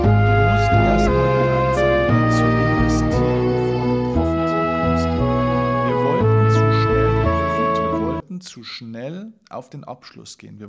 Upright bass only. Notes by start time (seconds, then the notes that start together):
0.04 G#1
0.72 G#1
1.06 C2
2.09 A#1
2.77 A#1
3.12 B1
4.14 E2
4.83 E2
5.17 B1
6.20 A1
6.89 A1
7.23 E2